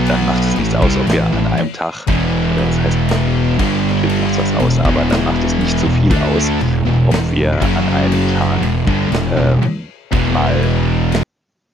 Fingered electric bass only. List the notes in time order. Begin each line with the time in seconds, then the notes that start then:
Already playing: B1
0.57 A1
0.82 C2
1.07 A1
1.32 A1
1.58 muted fingered electric bass stroke
2.08 E1
3.59 G1
4.59 E1
4.85 E1
5.85 E1
6.11 D2
6.59 E1
6.85 E1
7.10 E1
7.62 F#1
8.61 E1
8.87 G1
9.10 E1
9.36 E1
9.61 muted fingered electric bass stroke
10.13 E1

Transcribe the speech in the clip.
dann macht es nichts aus, ob wir an einem Tag, oder was heißt, natürlich macht es was aus, aber dann macht es nicht so viel aus, ob wir an einem Tag ähm, mal